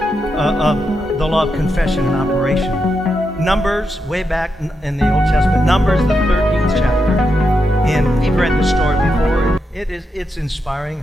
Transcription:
Already playing: C#4 F#4 G#4 A#4 B4 F#5
0.01 G#5
0.12 G#3
0.23 G#4 F#5
0.34 D#4
0.45 G#3
0.66 G#3
0.88 G#3
1.10 G#4
1.31 G#3
1.42 G#4
1.53 A#3 C#4 E4 F#4 C#5
1.64 F#3
1.86 F#3
1.97 C#5
2.08 F#3
2.19 C#5
2.29 F#4
2.51 F#3
2.62 F#4 F#5
2.73 C#4
2.84 F#3
3.05 F#3 E5
5.01 G#1 G#3 C#4 F#4 G#4 A#4 B4 F#5
5.45 F#3
5.55 B3
5.66 B3
5.88 F#3 C#5
5.99 B3
6.10 D#5
6.21 G#3
6.64 F#3 E5
6.75 G#1 B3 D#5
6.86 B3
7.08 F#3
7.18 B3 F#5
7.40 G#3
7.84 F#3
7.95 D#1 B3
8.06 B3
8.27 F#3
8.38 B3
8.49 F#1 E4 C#5 F#5
8.60 F#3
8.99 E3 G#5
9.09 F#5
9.14 A#3 E5
9.25 A#3 F#5
9.36 C#5
9.47 E3

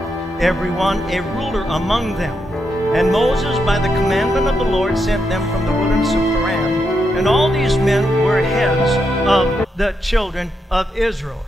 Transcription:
Already playing: E4
0.00 E2 E3 E4 D5 G5
0.41 B3
0.82 D4 G4
1.25 A2 D4 G4
1.67 G2 B2
2.09 F#2 D4 G4
2.50 E1 E2 A4 E5 G5 B5
2.92 E4
3.31 G4
3.70 E4 G4
4.11 B3
4.48 F#3 E4 F#4
4.88 A1 A2 E4 E5 C6
5.31 E4
5.67 D4 A4
6.06 E4
6.47 C4
6.85 E4 F#4
7.24 C2 C3 G4 E5 G5
7.64 E4
8.03 G4 A4
8.42 E4 B4
8.80 G2
9.20 E4
9.59 D2 A4 E5 F#5

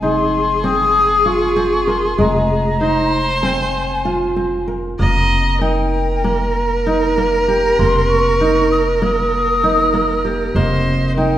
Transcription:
Already playing: F1 G#3 C4 G#4 A#4
0.02 D#4 C6
0.64 C4 D#6
1.26 F4 C#6
1.56 C4
1.87 A#4 C6
2.18 F1 G#3 A#5
2.80 D#4 C5
3.35 A#5
3.43 C4 G#5
4.05 F4
4.36 C4
4.68 A#4
4.99 F1 A#3 D#5 A#5
5.61 D#4 A#4 G5
6.24 A#3 A#5
6.87 D#4 A#5
7.18 A#3
7.48 G4
7.79 F1 A#3 C6
8.10 C#6
8.41 D#4
8.72 D#6
9.02 A#3 D#6
9.64 D#4
9.94 A#3
10.25 G4
10.55 F1 A#3 C5 D#5
11.16 D#4 A#4 G5

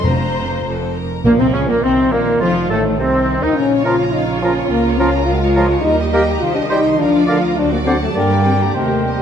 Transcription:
0.04 F1 F2 F4 C5 A#5
0.64 F1 F2 A4
0.96 A#4
1.24 A#1 A#2 F3 A#3 A#4
1.39 C2 C3 C4
1.53 C#2 C#3 C#4
1.68 A#1 A#2 A#3 A#4
1.82 C2 C3 D#3 C4
2.12 A#1 A#2 A#3 A#4
2.41 F1 F2 F3 F4
2.70 A1 A2 A3 A4
2.99 C2 C3 C4
3.42 D#2 D#3 D#4
3.55 A#1 C#3 C#4 F4 A#4 C#5
3.74 C#5
3.85 F3 F4 A#4 C#5 F5
4.01 A#5
4.12 D#4 F5
4.30 C#5
4.41 F3 C#4 F4 A#4 C#5
4.58 C#5
4.69 C#2 A#3 A#4
4.86 C#5
4.97 F3 C#4 F4 A#4 C#5 F5
5.16 A#5
5.25 G#3 F4
5.30 F#4 F5
5.41 F4 C#5
5.56 F3 F4 A#4 C#5
5.72 C#5
5.82 D#2 G3 D#4 G4 D#5
5.86 A#4
6.00 D#5
6.12 A#3 G4 A#4 D#5 G5
6.30 A#5
6.40 C2 D#3 F4 C5
6.55 D4 D#5
6.69 G3 D#4 G4 C5 D#5 G5
6.86 C6
6.97 D2 F3 D4 F4 A#4 F5
7.15 D5
7.27 D3 F4 A#4 D5 F5
7.44 A#5
7.57 F#3 D4 F#4 C5 D5
7.73 A#3 D5
7.85 D3 C4 C5 D5 F#5
8.02 A3 A5
8.14 G2 D3 G3 A#3 G4 A#4 D5 G5
8.30 D5
8.46 C4 G5
8.61 A#3 A#5
8.74 D#2 C3 D#3 A3 A#4 C5 G5
8.90 C5
9.05 G3 D#5

